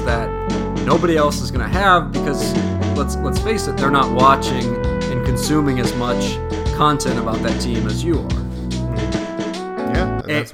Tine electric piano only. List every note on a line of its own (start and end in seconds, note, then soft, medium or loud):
0.47 2.10 F#3 medium
0.47 2.11 A3 medium
0.52 2.12 C#4 medium
2.14 2.74 F#3 medium
2.14 2.74 A3 medium
2.14 2.75 F#4 medium
2.79 3.35 F#3 medium
2.79 3.36 A3 medium
2.79 3.37 F#4 medium
3.77 6.02 G3 medium
3.77 6.03 B3 medium
3.82 6.04 E4 medium
6.08 6.26 G3 medium
6.08 6.26 B3 medium
6.08 6.27 D4 medium
7.06 9.71 F#3 medium
7.06 9.73 B3 medium
7.10 9.74 E4 medium
9.77 10.21 A3 medium
9.77 10.21 B3 medium
9.77 10.21 C#4 loud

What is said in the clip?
that nobody else is going to have because let's let's face it, they're not watching and consuming as much content about that team as you are. Mm-hmm. yeah, that's